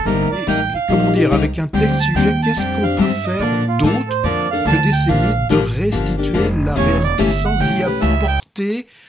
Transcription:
X:1
M:4/4
L:1/8
Q:"Swing" 1/4=143
K:Gm
V:1 name="Accordion"
B d g f2 z3 | g a g a g f =e _e | d F A c d f a g | f2 z6 |
^c d =e ^f g =B e g |]
V:2 name="Steel-string acoustic guitar"
[C,G,B,EG] z [C,G,B,EG] z [C,G,B,EG] [B,EG] [C,G,B,EG] z | [D,G,CDG] z [D,G,CDG] z [D,G,CDG] [CDG] [D,G,CDG] z | [D,F,B,DA] z [D,F,B,DA] z [D,F,B,DA] [B,DA] [D,F,B,DA] z | [D,F,B,DG] z [D,F,B,DG] z [D,F,B,DG] [B,DG] [D,F,B,DG] z |
[^C,=E,A,^CG] z [C,E,A,CG] z [C,E,A,CG] [A,CG] [C,E,A,CG] z |]
V:3 name="Upright bass" clef=bass
G,,, z A,,, z B,,,2 C,, z | D,,2 E,,2 F,,2 G,,2 | B,,2 A,,2 F,,2 D,,2 | B,,,2 A,,,2 G,,,2 F,,,2 |
=E,,,2 G,,,2 =B,,,2 ^C,,2 |]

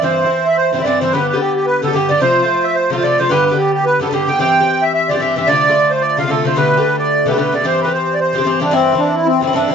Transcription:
X:1
M:4/4
L:1/16
Q:"Swing" 1/4=221
K:C
V:1 name="Accordion"
c6 e2 c2 c3/2 e/2 d2 c2 | B2 B2 G2 G2 B2 A2 G2 d2 | c6 e2 c2 c2 d2 c2 | B2 B2 G2 G2 B2 A2 G2 g2 |
g6 e2 e2 d2 e2 e2 | d6 c2 d2 f2 A2 c2 | B6 d4 B2 B2 d2 | c2 B2 c3 d c6 D2 |
C4 D2 E2 C2 C2 D2 C2 |]
V:2 name="Bouzouki"
[G,,E,CE]3 [E,CE]6- [E,CE] [G,,E,CE] [E,CE] [G,,E,CE]2 [G,,E,CE]2 | [G,,D,B,G]3 [D,B,G]6- [D,B,G] [G,,D,B,G] [D,B,G] [G,,D,B,G]2 [G,,D,B,G]2 | [C,F,A,F]3 [F,A,F]6- [F,A,F] [C,F,A,F] [F,A,F] [C,F,A,F]2 [C,F,A,F]2 | [G,,D,B,G]3 [D,B,G]6- [D,B,G] [G,,D,B,G] [D,B,G] [G,,D,B,G]2 [G,,D,B,G]2 |
[G,,E,CG]3 [E,CG]6- [E,CG] [G,,E,CG] [E,CG] [G,,E,CG]2 [G,,E,CG]2 | [C,D,A,F]3 [D,A,F]6- [D,A,F] [C,D,A,F] [D,A,F] [C,D,A,F]2 [C,D,A,F]2 | [B,,D,A,G]3 [D,A,G]6- [D,A,G] [B,,D,A,G] [D,A,G] [B,,D,A,G]2 [B,,D,A,G]2 | [G,,E,CG]3 [E,CG]6- [E,CG] [G,,E,CG] [E,CG] [G,,E,CG]2 [G,,E,CG]2 |
[G,,E,CE]3 [E,CE]6- [E,CE] [G,,E,CE] [E,CE] [G,,E,CE]2 [G,,E,CE]2 |]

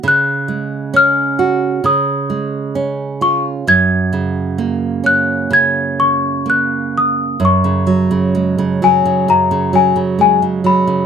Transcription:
X:1
M:4/4
L:1/16
Q:1/4=65
K:F#
V:1 name="Celesta"
f'4 e'4 d'4 z2 c'2 | g'6 f'2 g'2 c'2 f'2 d'2 | c'6 g2 a2 g2 g2 b2 |]
V:2 name="Nylon-string guitar" clef=bass
C,2 G,2 C2 F2 C,2 G,2 C2 E2 | F,,2 C,2 A,2 C2 C,4 A,4 | F,, C, F, C, G, C, F, C, F,, C, F, C, G, C, F, C, |]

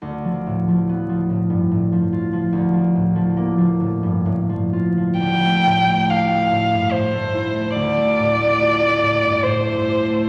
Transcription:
X:1
M:3/4
L:1/16
Q:1/4=71
K:Dm
V:1 name="Violin"
z12 | z12 | g4 f4 c4 | d8 c4 |]
V:2 name="Harp" clef=bass
D,, F, A,, F, =B, F, A,, G,, A,, F, F F, | D,, F, A,, F, B, F, A,, G,, A,, F, F F, | D,, A, A,, A, D A, A,, G,, A,, A, E A, | D,, A, A,, A, F A, A,, G,, A,, A, G A, |]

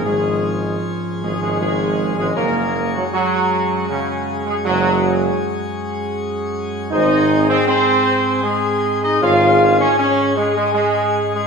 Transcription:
X:1
M:3/4
L:1/16
Q:1/4=79
K:Db
V:1 name="French horn section"
A,4 z2 A, A, A,3 A, | [Ad]2 z8 z2 | [Ad]2 z8 z2 | [Ac]2 z8 z2 |
[Ad]2 z8 z2 |]
V:2 name="Trumpet section"
A4 z2 A A A3 A | B3 G G4 D3 A | G4 z8 | e3 c c4 A3 e |
f3 d d2 A A A3 A |]
V:3 name="Pipe organ"
[A,,F,DA]12 | [G,,A,DA]12- | [G,,A,DA]12 | [A,,A,CA]12 |
[A,,A,DA]12 |]
V:4 name="Trombone section" clef=bass
A,4 z2 A, A, A,3 A, | B,3 G, G,4 D,3 A, | G,4 z8 | E3 C C4 A,3 E |
F3 D D2 A, A, A,3 A, |]
V:5 name="Tuba" clef=bass
A,,,4 z2 A,,, A,,, A,,,3 A,,, | G,,,4 z8 | G,,,4 z8 | A,,,4 z8 |
A,,,4 z8 |]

